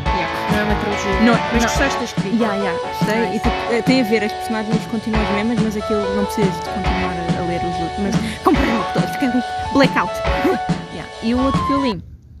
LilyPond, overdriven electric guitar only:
\new Staff \with { instrumentName = "Overdriven electric guitar" } { \clef bass \time 4/4 \key fis \minor \tempo 4 = 141 <a, e a>4 <gis, dis gis>4 <b, fis b>4 <d a d'>4 | <fis, cis fis a cis' fis'>8 r2. r8 | <fis, cis fis a cis' fis'>8 r2. r8 | <fis, cis fis a cis' fis'>8 r2. r8 |
<fis, cis fis a cis' fis'>8 r2. r8 | <fis, cis fis a cis' fis'>8 r2. r8 | <fis, cis fis a cis' fis'>8 r2. r8 | }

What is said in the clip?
Yeah. Não é uma trilogia. Não, Mas não. gostaste da escrita? Yeah, yeah, gostei. Nice. E tipo, tem a ver, as personagens continuam as mesmas, mas aquilo não precisas de continuar a a ler os livros. Mas Uhum. comprei logo todos, fiquei ali, blackout. yeah. E o outro que eu li